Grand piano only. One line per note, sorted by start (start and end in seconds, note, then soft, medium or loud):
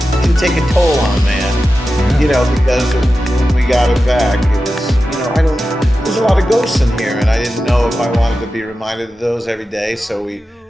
0.69 1.83 B2 medium
0.69 1.84 F#3 medium
0.69 1.84 B3 medium
0.69 1.84 D4 medium
0.69 1.85 F#4 loud
1.86 2.53 B2 medium
1.86 2.53 F#3 medium
1.86 2.54 B3 medium
1.86 2.54 D4 medium
1.86 2.54 F#4 loud
2.55 3.69 B2 medium
2.55 3.70 F#3 medium
2.55 3.70 B3 medium
2.55 3.70 D4 medium
2.55 3.71 F#4 loud
3.72 4.39 B2 medium
3.72 4.40 F#3 medium
3.72 4.40 B3 medium
3.72 4.40 D4 medium
3.72 4.41 F#4 loud
4.42 5.56 B2 loud
4.42 5.56 G3 medium
4.42 5.56 B3 medium
4.42 5.56 D4 medium
4.42 5.57 E4 loud
5.58 6.25 B2 loud
5.58 6.26 G3 medium
5.58 6.26 B3 medium
5.58 6.26 D4 medium
5.58 6.27 E4 loud
6.28 7.42 B2 loud
6.28 7.42 F#3 medium
6.28 7.42 A3 medium
6.28 7.42 C#4 medium
6.28 7.43 E4 loud
7.79 8.12 B2 medium
7.79 8.12 F#3 medium
7.79 8.12 A3 medium
7.79 8.12 C#4 medium
7.79 8.12 E4 medium
8.13 8.31 F#3 medium
8.13 8.32 B3 medium
8.13 8.32 D4 medium
8.13 8.33 F#4 medium